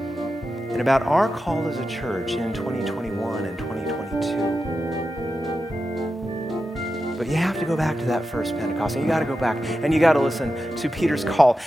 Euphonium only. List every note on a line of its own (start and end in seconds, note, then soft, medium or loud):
0.00 0.14 D4 medium
0.16 0.40 D4 medium
0.41 0.66 C4 medium
0.68 0.74 A#3 medium
0.81 1.18 C4 soft
1.21 1.33 F4 medium
1.47 1.72 D4 medium
1.74 1.90 C4 medium
1.88 2.02 A3 medium
2.01 2.55 A#3 soft
2.54 2.79 A3 medium
2.80 2.92 G3 medium
2.93 2.99 A#3 medium
3.59 3.70 D#4 medium
3.85 3.91 A#3 medium
3.98 4.04 C4 medium
4.11 4.60 D4 medium
4.64 5.18 C4 medium
5.17 5.69 A#3 medium
5.70 7.24 A3 medium
7.28 7.52 F3 soft
7.54 7.60 G3 soft
7.68 7.80 A3 soft
7.81 7.93 A#3 medium
8.08 8.19 C4 medium
8.34 8.58 D4 medium
8.60 8.88 D4 medium
8.87 9.12 C4 medium
9.13 9.18 A#3 medium
9.26 9.67 C4 medium
9.66 9.93 F4 medium
9.92 10.17 D4 medium
10.18 10.30 C4 medium
10.31 10.37 A3 medium
10.44 10.76 A#3 soft
10.97 11.21 A3 medium
11.23 11.29 G3 medium
11.37 11.40 A#3 medium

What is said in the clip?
and about our call as a church in 2021 and 2022. But you have to go back to that first Pentecost, and you got to go back and you got to listen to Peter's call.